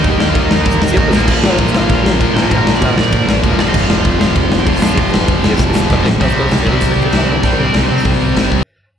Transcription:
Already playing: D#3 G3 A#3 D#4 G4 G5
0.04 D#2, kick, ride
0.20 D#2, snare
0.28 F4 F5
0.34 D#2 D#3 G3 A#3 D#4, kick, ride
0.42 D#4 D#5
0.51 D#2, snare
0.65 D#2 A#3 A#4, kick, ride
0.81 D#2 A#3 A#4, snare
0.96 D#2 D#3 A#3 D#4, kick, ride
1.11 A#1 A#2 F3 A#3 D4, snare
1.15 A#4
1.21 C4 C5
1.28 A#1 D4 D5, kick, crash
1.43 A#1, snare
1.51 F4 F5
1.58 A#1 A#2 F3 A#3 D4, kick, ride
1.74 A#1 F4 F5, snare
1.89 A#1, kick, ride
2.05 A#1, snare
2.19 A#1 A#2 F3 A#3, kick, ride
2.35 A#2 F3 A#3 D4 G4 G5, snare
2.43 A4 A5
2.50 A#1 A#4 A#5, kick, ride
2.66 A#1, snare
2.75 D5 D6
2.80 A#1 A#2 F3 A#3 D4, kick, ride
2.97 A#1 D5 D6, snare
3.12 A#1, kick, ride
3.27 A#1, snare
3.42 E1 A#2 F3 A#3, kick, ride
3.57 F1 F2 C3 F3 A3 C4 D5, snare
3.62 D4
3.68 D#4 D#5
3.74 F1 F4 F5, kick, crash
3.89 F1, snare
3.97 F4 F5
4.03 F1 F2 C3 F3 A3 C4, kick, ride
4.20 F1 F4 F5, snare
4.35 F1, kick, ride
4.51 F1, snare
4.60 G4 G5
4.66 F1 F2 C3 F3 F4 F5, kick, ride
4.81 F2 C3 F3 A3 C4 F4 F5, snare
4.97 F1, kick, ride
5.13 F1, snare
5.28 F1 F2 C3 F3 A3 C4, kick, ride
5.44 F1, snare
5.59 F1, kick, ride
5.74 F1, snare
5.89 F1 F2 C3 F3, kick, snare
6.04 A#1, snare
6.20 C2 C3 G3 C4 E4 G4 E5, kick, open hi-hat
6.36 C2
6.51 C2, snare, open hi-hat
6.66 C2 C3 G3 C4 E4 E5, kick
6.82 C2, kick, open hi-hat
6.98 C2 C4 C5
7.11 C2 C3 G3 C4 E4 E5, snare, open hi-hat
7.28 C2 D4 D5
7.42 C2 C3 G3 C4 E4 G4 C5, kick, open hi-hat
7.58 C2 D4 D5
7.74 C2 C4 C5, snare, open hi-hat
7.89 C3 G3 C4
8.05 C2, kick, open hi-hat
8.22 C2
8.30 A#4
8.35 G1 C3 G3 C4, snare, open hi-hat
8.52 C2, kick

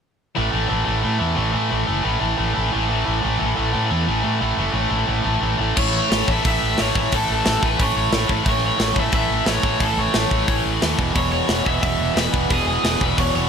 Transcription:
0.35 A1 A2 E3 A3
0.52 A1 A2 E3 A3
0.68 A1 A2 E3 A3
0.85 A1 A2 E3 A3
1.02 A2 E3 A3
1.19 E2 A2 E3 A3
1.35 A1 A2 E3 A3
1.53 A2 E3 A3
1.70 A1 A2 E3 A3
1.87 F#1 A2 E3 A3
2.04 A1 A2 E3 A3
2.20 A1 A2 E3 A3
2.37 A1 A2 E3 A3
2.53 A2 E3 A3
2.57 A1
2.72 A1 A2 E3 A3
2.89 A2 E3 A3
3.06 A1 A2 E3 A3
3.23 A1 A2 E3 A3
3.40 A1 A2 E3 A3
3.56 A1 A2 E3 A3
3.74 A2 E3 A3
3.91 E2 A2 E3 A3
4.07 A1 A2 E3 A3
4.23 A2 E3 A3
4.40 A1 A2 E3 A3
4.57 F#1 A2 E3 A3
4.73 A1 A2 E3 A3
4.90 A1 A2 E3 A3
5.07 A1 A2 E3 A3
5.25 A1 A2 E3 A3
5.40 A1 A2 E3 A3
5.57 A1 A2 E3 A3
5.76 A1 A2 E3 A3 C#5, kick, crash
5.96 C#5
6.09 A1 A2 E3 A3, snare, open hi-hat
6.27 A1 A2 E3 A3, kick
6.31 E5
6.43 A1 A2 E3 A3, kick, open hi-hat
6.48 E5
6.62 A1
6.78 A1 A2 E3 A3 C#5, snare, open hi-hat
6.95 A1 A2 E3 A3, kick
7.12 A1 A2 E3 A3 A4, kick, open hi-hat
7.30 A1 A4
7.45 A1 A2 E3 A3, snare, open hi-hat
7.62 A1 A2 E3 A3 B4, kick
7.79 A1 A2 E3 A3 C#5, kick, open hi-hat
7.97 A1 C#5
8.12 A1 A2 E3 A3, snare, open hi-hat
8.27 A1 A2 E3 A3, kick
8.45 A1 A2 E3 A3, kick, open hi-hat
8.50 C#5
8.65 C#5
8.79 A1 A2 E3 A3, snare, open hi-hat
8.96 A1 A2 E3 A3 E5, kick
9.12 A1 A2 E3 A3 E5, kick, open hi-hat
9.30 A1
9.46 A1 A2 E3 A3 C#5, snare, open hi-hat
9.63 A1 A2 E3 A3, kick
9.80 A1 A2 E3 A3 A4, kick, open hi-hat
9.97 A1 C#5
10.14 A1 A2 E3 A3, snare, open hi-hat
10.31 A1 A2 E3 A3, kick
10.47 A1 A2 E3 A3, kick, open hi-hat
10.66 A1
10.80 D#2 A2 E3 A3, snare, open hi-hat
10.97 E1 E2 B2 E3, kick
11.13 E1 E2 B2 E3, kick, open hi-hat
11.17 C#5
11.32 C#5
11.47 E1 E2 B2 E3, snare, open hi-hat
11.64 E1 E2 B2 E3 E5, kick
11.80 E1 E2 B2 E3 E5, kick, open hi-hat
11.99 E1
12.15 E1 E2 B2 E3 B4, snare, open hi-hat
12.33 E1 E2 B2 E3, kick
12.49 E1 E2 B2 E3 G#4, kick, open hi-hat
12.66 E1 G#4
12.84 E1 E2 B2 E3, snare, open hi-hat
13.01 E1 E2 B2 E3 B4, kick
13.18 E1 E2 B2 E3 C#5, kick, open hi-hat
13.35 E1 C#5

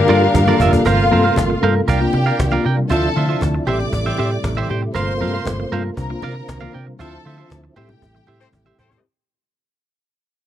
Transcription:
Already playing: D3 G3 A#3 D4 F4 G4 A#4 F5
0.08 G2 A#3 F4 A4 A#4 D5, muted conga
0.23 muted clean electric guitar stroke
0.34 G2, muted clean electric guitar stroke, cajon bass, cajon slap, high conga
0.46 A#3 F4 A4 A#4 D5, cajon slap, high conga
0.60 F1 G2 D3 F4 A#4 E5, cajon bass
0.72 A#3 F4 A4, muted clean electric guitar stroke, cajon bass
0.85 G1 G2 C3 D3 A3 A#3 F4 A#4 C5 F5, cajon bass, muted conga
0.99 F4 A4
1.11 G2 A#3 C4 F4 A4 A#4 C5 F5
1.24 A#4 C5 F5
1.36 G1 G2 D3, muted clean electric guitar stroke, cajon bass, cajon slap, high conga
1.50 muted clean electric guitar stroke
1.62 G2 A#3 C4 F4 A4 A#4 C5 F5
1.75 F4 A4, muted clean electric guitar stroke
1.88 C2 C3 G3 D4 G4 A#4 D5 F5 G5, cajon bass, muted conga
2.01 A#3 D4 F4, muted clean electric guitar stroke
2.13 C3, muted clean electric guitar stroke, muted conga, low conga
2.26 A#4 D5 F5
2.39 C2, muted clean electric guitar stroke, cajon bass, cajon slap, high conga
2.51 A#3 D4 F4 A#4 D5 F5, high conga
2.65 C3 A#4 D5 G5
2.77 C3 G3, muted clean electric guitar stroke
2.89 D2 F3 C4 E4 F4 A4 C5 E5 A5, cajon bass, muted conga
3.16 D3 A3 F4 C5 E5
3.29 C4 E4 F4 C5 E5
3.41 D2 D3 A3, muted clean electric guitar stroke, cajon bass, cajon slap, high conga
3.54 muted clean electric guitar stroke
3.67 A1 G3 A3 C4 E4 G4 C5 D5 E5 D6, low conga
3.80 E4 G4, muted clean electric guitar stroke, low conga
3.93 A1 E4 G4, muted clean electric guitar stroke, cajon bass, muted conga
4.06 A2 E3 G4 C5 E5
4.17 A2 C4 E4 G4 C5 E5, muted conga
4.32 muted clean electric guitar stroke
4.44 A1 E4 G4, muted clean electric guitar stroke, cajon bass, cajon slap, high conga
4.55 A2 E3 G4 C5 E5, high conga
4.69 A2 C4 E4 G4 C5 G5
4.82 muted clean electric guitar stroke
4.94 G1 G2 D3 A#3 F4 A#4 C5 F5 C6, cajon bass, muted conga
5.09 F4 A4
5.21 G2 A#3 C4 F4 A4 A#4 C5 F5
5.33 A#4 C5 F5
5.45 G1 G2 D3, muted clean electric guitar stroke, cajon bass, cajon slap, high conga
5.60 muted clean electric guitar stroke
5.72 G2 A#3 C4 F4 A4 A#4 C5 F5
5.84 F4 A4, muted clean electric guitar stroke
5.96 C2 C3 D3 G3 C4 A#4 A#5, cajon bass, muted conga
6.10 A#3 D4 F4, muted clean electric guitar stroke
6.22 C3 D4 F4 A#4 D5 F5, muted conga, low conga
6.36 muted clean electric guitar stroke
6.48 C2, muted clean electric guitar stroke, cajon bass, cajon slap, high conga
6.60 A#3 D4 F4 A#4 D5 F5, high conga
6.73 C3 A#4 D5 G5
6.87 C3 G3, muted clean electric guitar stroke
6.99 D2 F3 C4 E4 F4 A4 C5 E5 A5, cajon bass, muted conga
7.25 D3 A3 F4 C5 E5
7.38 C4 E4 F4 C5 E5
7.50 D2 D3 A3, cajon bass, cajon slap, high conga
7.64 muted clean electric guitar stroke, cajon slap
7.76 A2 C3 G3 A3 C4 E4 G4 C5 E5 G5, low conga
7.89 E4 G4, muted clean electric guitar stroke, low conga
8.02 A1 E4 G4, cajon bass, cajon slap
8.15 A2 E3, muted clean electric guitar stroke, cajon slap
8.27 A2 C4 E4 G4 C5 E5, muted conga
8.40 C4 G4 A4 C5, muted clean electric guitar stroke, cajon slap
8.53 A1, muted clean electric guitar stroke, cajon bass, cajon slap, high conga
8.65 C4 E4 G4 C5 E5, high conga
8.78 A2 E3 C4 G4 A4 C5 G5, cajon bass
8.91 C4 E4 G4, muted clean electric guitar stroke, cajon bass

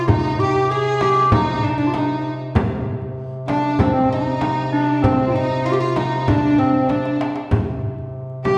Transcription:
Already playing: C3
0.01 F4
0.08 D#4, frame drum, darbuka dum
0.39 G4
0.55 darbuka ka
0.70 G#4
1.01 G4, darbuka tek, frame drum
1.32 D#4, darbuka dum, frame drum
1.63 D4
1.70 D#4
1.77 D4
1.87 F4
1.94 D#4, darbuka tek, frame drum
2.09 darbuka ka
2.25 darbuka ka
2.40 darbuka ka
2.55 C3, darbuka dum, frame drum
3.02 darbuka ka
3.33 darbuka ka
3.48 D4, darbuka tek, frame drum
3.79 C4, darbuka dum, frame drum
3.86 D4
3.93 C4
4.10 D#4
4.41 darbuka tek, frame drum
4.57 darbuka ka
4.72 D4, darbuka ka
4.88 darbuka ka
5.02 C4, frame drum, darbuka dum
5.27 F4
5.34 D#4
5.50 darbuka ka
5.65 F4, darbuka ka
5.72 G4
5.79 F4, darbuka ka
5.96 D#4, darbuka tek, frame drum
6.27 D4, darbuka dum, frame drum
6.58 C4, darbuka ka
6.89 D4, darbuka tek, frame drum
7.05 darbuka ka
7.21 darbuka tek
7.36 darbuka ka
7.51 C3, frame drum, darbuka dum
7.98 darbuka ka
8.30 darbuka ka
8.45 G4, frame drum

